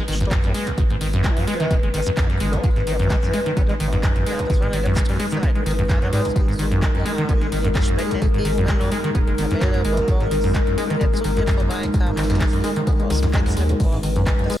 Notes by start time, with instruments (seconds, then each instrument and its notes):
Already playing: analog synth pad G#3 D#4 B4
0.08 sub bass G#1, acid bass D#3, open hi-hat, tambourine
0.20 acid bass F#2, closed hi-hat
0.31 acid bass F#2, kick, snare, clap, closed hi-hat, tambourine
0.44 sub bass G#1, acid bass F#2, closed hi-hat
0.54 acid bass G#3, open hi-hat, tambourine
0.67 acid bass G#1, closed hi-hat
0.78 sub bass G#1, acid bass G#2, kick, closed hi-hat, tambourine
0.90 acid bass G#2, closed hi-hat
1.01 acid bass D#3, open hi-hat, tambourine
1.13 acid bass F#2, closed hi-hat
1.24 acid bass G#3, kick, snare, clap, closed hi-hat, tambourine
1.37 acid bass F#2, open hi-hat
1.47 acid bass G#3, open hi-hat, tambourine
1.60 acid bass D#3, closed hi-hat
1.71 sub bass D#1, acid bass B3, kick, closed hi-hat, tambourine
1.83 sub bass F#1, acid bass G#3, closed hi-hat
1.94 sub bass G#1, acid bass D#3, open hi-hat, tambourine
2.06 acid bass F#2, closed hi-hat
2.17 sub bass B1, acid bass F#2, kick, snare, clap, closed hi-hat, tambourine
2.30 acid bass F#2, snare, closed hi-hat
2.40 sub bass G#1, acid bass G#3, open hi-hat, tambourine
2.53 acid bass G#1, closed hi-hat
2.64 sub bass G#1, acid bass G#2, kick, closed hi-hat, tambourine
2.76 acid bass G#2, snare, closed hi-hat
2.87 acid bass D#3, open hi-hat, tambourine
2.99 acid bass F#2, closed hi-hat
3.10 acid bass G#3, kick, snare, clap, closed hi-hat, tambourine
3.23 acid bass F#2, closed hi-hat
3.33 acid bass G#3, open hi-hat, tambourine
3.46 acid bass D#3, closed hi-hat
3.57 sub bass G#1, acid bass B3, kick, closed hi-hat, tambourine
3.69 acid bass G#3, snare, closed hi-hat
3.80 sub bass G#1, acid bass D#3, open hi-hat, tambourine
3.92 acid bass F#2, closed hi-hat
4.03 acid bass F#2, kick, snare, clap, closed hi-hat, tambourine
4.16 sub bass G#1, acid bass F#2, closed hi-hat
4.26 acid bass G#3, open hi-hat, tambourine
4.39 acid bass G#1, closed hi-hat
4.50 sub bass G#1, acid bass G#2, kick, closed hi-hat, tambourine
4.62 acid bass G#2, closed hi-hat
4.73 acid bass D#3, open hi-hat, tambourine
4.86 acid bass F#2, closed hi-hat
4.96 acid bass G#3, kick, snare, clap, closed hi-hat, tambourine
5.09 acid bass F#2, open hi-hat
5.19 acid bass G#3, open hi-hat, tambourine
5.32 acid bass D#3, closed hi-hat
5.43 acid bass B3, kick, closed hi-hat, tambourine
5.55 acid bass G#3, closed hi-hat
5.66 sub bass G#1, acid bass D#3, open hi-hat, tambourine
5.79 acid bass F#2, closed hi-hat
5.89 acid bass F#2, kick, snare, clap, closed hi-hat, tambourine
6.02 acid bass F#2, snare, closed hi-hat
6.12 sub bass G#2, acid bass G#3, open hi-hat, tambourine
6.25 acid bass G#1, closed hi-hat
6.36 sub bass G#1, acid bass G#2, analog synth pad A#4, kick, closed hi-hat, tambourine
6.48 acid bass G#2, snare, closed hi-hat
6.59 acid bass D#3, open hi-hat, tambourine
6.71 acid bass F#2, closed hi-hat
6.82 acid bass G#3, kick, snare, clap, closed hi-hat, tambourine
6.95 acid bass F#2, closed hi-hat
7.05 acid bass G#3, open hi-hat, tambourine
7.18 acid bass D#3, closed hi-hat
7.29 sub bass G#1, acid bass B3, kick, closed hi-hat, tambourine
7.41 acid bass G#3, snare, closed hi-hat
7.52 sub bass G#1, acid bass D#3, open hi-hat, tambourine
7.64 acid bass F#2, closed hi-hat
7.75 acid bass F#2, kick, snare, clap, closed hi-hat, tambourine
7.88 sub bass G#1, acid bass F#2, closed hi-hat
7.98 acid bass G#3, open hi-hat, tambourine
8.11 acid bass G#1, closed hi-hat
8.22 sub bass G#1, acid bass G#2, kick, closed hi-hat, tambourine
8.34 acid bass G#2, closed hi-hat
8.45 acid bass D#3, open hi-hat, tambourine
8.58 acid bass F#2, closed hi-hat
8.68 acid bass G#3, kick, snare, clap, closed hi-hat, tambourine
8.81 acid bass F#2, open hi-hat
8.92 acid bass G#3, open hi-hat, tambourine
9.04 acid bass D#3, closed hi-hat
9.15 sub bass D#1, acid bass B3, kick, closed hi-hat, tambourine
9.27 sub bass F#1, acid bass G#3, closed hi-hat
9.38 sub bass G#1, acid bass D#3, open hi-hat, tambourine
9.51 acid bass F#2, closed hi-hat
9.61 sub bass B1, acid bass F#2, kick, snare, clap, closed hi-hat, tambourine
9.74 acid bass F#2, snare, closed hi-hat
9.85 sub bass G#1, acid bass G#3, open hi-hat, tambourine
9.97 acid bass G#1, closed hi-hat
10.08 sub bass G#1, acid bass G#2, kick, closed hi-hat, tambourine
10.20 acid bass G#2, snare, closed hi-hat
10.31 acid bass D#3, open hi-hat, tambourine
10.44 acid bass F#2, closed hi-hat
10.54 acid bass G#3, kick, snare, clap, closed hi-hat, tambourine
10.67 acid bass F#2, closed hi-hat
10.78 acid bass G#3, open hi-hat, tambourine
10.90 acid bass D#3, closed hi-hat
11.01 sub bass G#1, acid bass B3, kick, closed hi-hat, tambourine
11.13 acid bass G#3, snare, closed hi-hat
11.24 sub bass G#1, acid bass D#3, open hi-hat, tambourine
11.37 acid bass F#2, closed hi-hat
11.47 acid bass F#2, kick, snare, clap, closed hi-hat, tambourine
11.60 sub bass G#1, acid bass F#2, closed hi-hat
11.71 acid bass G#3, open hi-hat, tambourine
11.83 acid bass G#1, closed hi-hat
11.94 sub bass G#1, acid bass G#2, kick, closed hi-hat, tambourine
12.07 acid bass G#2, closed hi-hat
12.17 acid bass D#3, snare, clap, open hi-hat, tambourine
12.23 snare, tambourine
12.30 acid bass F#2, snare, closed hi-hat, tambourine
12.35 snare, tambourine
12.40 acid bass G#3, kick, snare, clap, closed hi-hat, tambourine
12.53 acid bass F#2, open hi-hat
12.64 acid bass G#3, open hi-hat, tambourine
12.76 acid bass D#3, closed hi-hat
12.87 acid bass B3, kick, closed hi-hat, tambourine, swell
12.99 acid bass G#3, closed hi-hat
13.10 sub bass C#2, acid bass D#3, snare, open hi-hat, tambourine
13.23 acid bass F#2, snare, closed hi-hat, tambourine
13.33 acid bass F#2, kick, snare, clap, closed hi-hat, tambourine
13.46 acid bass F#2, snare, closed hi-hat, tambourine
13.57 sub bass D#2, acid bass G#3, open hi-hat, tambourine
13.69 acid bass G#1, closed hi-hat
13.80 sub bass G#1, acid bass G#2, analog synth pad B4, kick, closed hi-hat, crash, tambourine
13.92 acid bass G#2, snare, closed hi-hat
14.03 acid bass D#3, open hi-hat, tambourine
14.16 acid bass F#2, closed hi-hat
14.26 acid bass G#3, kick, cross-stick, snare, clap, closed hi-hat, tambourine
14.39 acid bass F#2, closed hi-hat
14.50 acid bass G#3, open hi-hat, tambourine